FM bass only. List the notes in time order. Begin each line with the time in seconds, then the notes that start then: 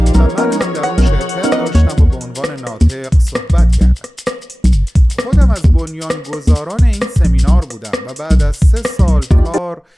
Already playing: A#1
0.15 B1
0.98 B1
1.06 F#1
1.75 D#2
1.98 D#2
2.81 D#2
3.58 A#1
3.81 B1
4.64 B1
4.73 F#1
5.33 B1
5.41 B1
5.64 D#2
6.47 D#2
7.24 A#1
7.48 B1
8.31 B1
8.39 F#1
8.99 B1
9.08 B1
9.31 D#2